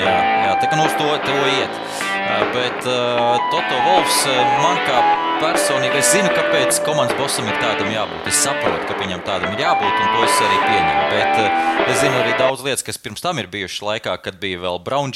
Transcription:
0.05 A1 A2 A3 G5, kick, open hi-hat
0.44 A1 A2, kick
0.84 A1 A2, snare, open hi-hat
1.22 G1 G2 G3
1.61 A1 A2, open hi-hat
2.01 G2 G3 G4, kick
2.40 A1 A2, snare, open hi-hat
2.62 snare
2.79 kick
3.18 E1 E2 G#5, kick, open hi-hat
3.38 B5
3.57 A1 A2 A3 F#5, kick
3.79 G#5
3.95 D2 D3 D4, snare, open hi-hat
4.00 B5
4.19 F#5
4.38 G#5
4.58 B5
4.74 E1 E2 E3 F#5, open hi-hat
4.97 G#5
5.14 B5, kick
5.36 F#5
5.53 D5, muted distorted electric guitar stroke, muted fingered electric bass stroke, snare, open hi-hat
5.74 snare
5.92 B1 B2 B3, kick
6.30 E1 E2 E3, kick, open hi-hat
6.70 E1 E2, kick
7.09 E1 E2, snare, open hi-hat
7.48 D2 D3 D4
7.87 E1 E2, open hi-hat
8.26 D2 D3 D4, kick
8.65 E1 E2, snare, open hi-hat
8.86 snare
9.05 kick
9.25 snare
9.43 E1 E2 E5, kick, open hi-hat
9.66 G5
9.83 A1 A2 A3 B5, kick
10.22 D2 D3 D4, snare, open hi-hat
10.61 D2 D3 D4 G5
11.00 E5, open hi-hat
11.21 G5
11.39 E2 E3, kick
11.78 G1 G2 G3 E5, snare, open hi-hat
12.17 A1 A2 A3, kick

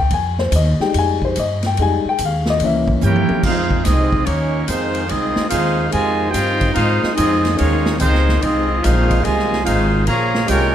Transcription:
Already playing: C#2
0.00 G5
0.10 F2 G#5, ride
0.39 C5, snare
0.52 D#2 D#5, hi-hat pedal, ride
0.80 G3 G#3 D#4 G5, muted upright bass stroke, snare
0.94 F2, ride
0.98 G#5
1.22 C5, kick
1.36 G2 D#5, hi-hat pedal, ride
1.62 G5, snare, ride
1.77 F2 G3 G#3 D#4, ride
1.82 G#5
2.05 G5, muted upright bass stroke
2.18 D#2, hi-hat pedal, ride
2.25 F5
2.46 snare
2.50 D#5
2.60 C2 E3 A#3 C#4, ride
2.65 E5
2.88 kick
3.01 G2 A#3 E4 G4 A#4 C#5 G5, hi-hat pedal, high tom
3.16 high tom
3.29 muted upright bass stroke, high tom
3.43 F2 D#3 F3 G#3 C4 D#4 F4 G#4 C5 F5, kick, snare, crash
3.71 kick
3.84 C2 G#3 C4 D#4 F4 G#4 D#5, snare, hi-hat pedal, ride
4.13 kick
4.25 D#2 A#3 C#4 D#4 G4 C#5, ride
4.65 F2 D#3 G#3 C4 D#4 F4 A#4 C5, hi-hat pedal, ride
4.95 ride
5.06 G#3 C4 D#4 F4 G#4 D#5, ride
5.11 C2
5.36 muted upright bass stroke, snare
5.48 D#2 G#3 C4 D#4 F4 G#4 C5 F5, hi-hat pedal, ride
5.89 C3 D#3 G#3 F4 D#5 G#5, ride
5.93 F2 C5
6.31 G2 C4 D#4 F4 G4 C5 D#5 G5, hi-hat pedal, ride
6.61 kick, ride
6.72 G#3 C4 D#4 F4 G#4 C5 F5, ride
6.76 G#2
7.03 muted upright bass stroke, snare
7.13 G#3 C4 D#4 F4 G#4 D#5, hi-hat pedal, ride
7.18 F2
7.45 snare, ride
7.55 D#3 G#3 C#4 D#4 F4 C#5, ride
7.61 D#2
7.86 snare
7.98 C#2 D#3 G#3 C4 D#4 F4 C5, hi-hat pedal, ride
8.15 snare
8.29 snare
8.40 C2 G#3 C4 D#4 F4 G#4 D#5, ride
8.80 G#3 C4 D#4 F4 C5, hi-hat pedal, ride
8.84 A#1 G#4 F5, snare
9.11 kick, ride
9.24 C2 C3 D#3 G#3 F4 C5 D#5 G#5, ride
9.39 snare
9.53 snare
9.63 G#1 G#3 C4 D#4 F4 G#4 C5 F5, hi-hat pedal, ride
10.05 A#1 A#2 C#3 F3 A#3 F4 G#4 C#5 F5 A#5, ride
10.35 snare
10.45 G#3 C#4 G4, hi-hat pedal, ride
10.49 C2 F4 A#4 C#5 G5

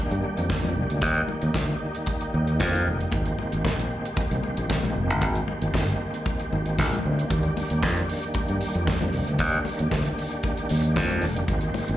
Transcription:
Already playing: D#3 G3 A#3 D4 G4
0.11 G2, closed hi-hat
0.37 F2, closed hi-hat
0.49 kick, snare, high conga
0.63 F2, closed hi-hat, high conga
0.76 C2
0.90 D2, closed hi-hat
1.01 D#2 D#4, kick, closed hi-hat, muted conga
1.15 closed hi-hat
1.28 muted conga
1.42 D#2, closed hi-hat
1.54 D2, kick, snare, high conga
1.68 closed hi-hat
1.95 closed hi-hat
2.06 kick, closed hi-hat, muted conga
2.21 closed hi-hat
2.34 D#2
2.47 closed hi-hat
2.60 F2, kick, snare, high conga
2.73 closed hi-hat, high conga
2.86 F1
3.01 closed hi-hat
3.11 G#1 G#3 C4, kick, closed hi-hat, muted conga
3.25 closed hi-hat
3.39 muted conga
3.52 G#1, closed hi-hat
3.65 A#1, kick, snare, high conga
3.79 closed hi-hat
4.05 closed hi-hat
4.17 kick, closed hi-hat, muted conga
4.31 C2, closed hi-hat
4.43 muted conga
4.57 A#1, closed hi-hat
4.69 kick, snare, high conga
4.83 A#1, closed hi-hat, high conga
4.96 F1
5.10 G1, closed hi-hat
5.21 G#1, kick, closed hi-hat, muted conga
5.35 closed hi-hat
5.48 muted conga
5.62 G#1, closed hi-hat
5.74 G1, kick, snare, high conga
5.88 closed hi-hat
6.14 closed hi-hat
6.26 kick, closed hi-hat, muted conga
6.39 closed hi-hat
6.53 G#1, muted conga
6.66 closed hi-hat
6.79 A#1, kick, snare, high conga
6.93 closed hi-hat, high conga
7.05 D2
7.19 closed hi-hat
7.30 D#2 D#3 G3 D4, kick, closed hi-hat, muted conga
7.43 closed hi-hat
7.57 open hi-hat, muted conga
7.70 D#2, closed hi-hat
7.83 F2, kick, snare, high conga
7.97 closed hi-hat
8.09 open hi-hat
8.23 closed hi-hat
8.34 kick, closed hi-hat, muted conga
8.48 G2, closed hi-hat
8.61 open hi-hat
8.75 F2, closed hi-hat
8.87 kick, snare, high conga
9.01 F2, closed hi-hat, high conga
9.13 C2, open hi-hat
9.27 D2, closed hi-hat
9.39 D#2, kick, closed hi-hat, muted conga
9.52 closed hi-hat
9.65 open hi-hat, muted conga
9.79 D#2, closed hi-hat
9.91 D2, kick, snare, high conga
10.05 closed hi-hat
10.18 open hi-hat
10.32 closed hi-hat
10.43 kick, closed hi-hat, muted conga
10.57 closed hi-hat
10.69 D#2, open hi-hat, muted conga
10.83 closed hi-hat
10.96 F2, kick, snare, high conga
11.10 closed hi-hat, high conga
11.22 F1, open hi-hat
11.37 closed hi-hat
11.47 G#1 G#3 A#3 C4 G4, kick, closed hi-hat, muted conga
11.61 closed hi-hat
11.74 open hi-hat, muted conga
11.88 G#1, closed hi-hat

